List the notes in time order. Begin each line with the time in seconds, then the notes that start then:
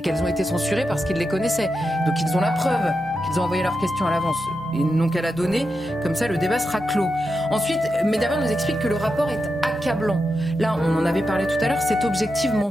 Already playing: B3 D4
0.04 D2 E5
0.42 E5
0.47 A2 D5
0.90 D3 D5
1.38 E5
1.60 E5
1.75 A5
1.80 E3 G5
2.22 G5
2.27 F#5
2.69 C2 G5
3.13 G2 B5
3.60 C3 C6
4.49 E3
5.41 D2 C5
5.88 A2 D5
6.34 D3 F#5
6.79 F#5
7.26 G3 E5
8.17 E2 D5
8.62 C3
9.05 D3 D5
9.91 E3
10.76 D2 B4
11.13 E5
11.19 B2 D5
11.61 D3 F#5
12.19 F#5
12.27 E5
12.47 B3 D5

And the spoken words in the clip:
qu'elles ont été censurées parce qu'ils les connaissaient. Donc ils ont la preuve qu'ils ont envoyé leurs questions à l'avance. Ils n'ont qu'à la donner. Comme ça, le débat sera clos. Ensuite, Mediapart nous explique que le rapport est accablant. Là, on en avait parlé tout à l'heure, c'est objectivement